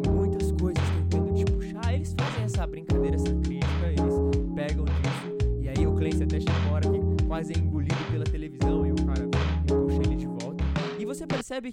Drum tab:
HH |x-xxx-x-x-x-x-x-|x-xxx-x-x-x-x-x-|x-xxx-x-x-x-x-x-|x-xxx-x-x-x-----|
SD |----o-------o---|----o------oo---|----o-------o---|----o------oo--o|
BD |o-------o-----o-|o-------o-----o-|o-------o-----o-|o-------o-------|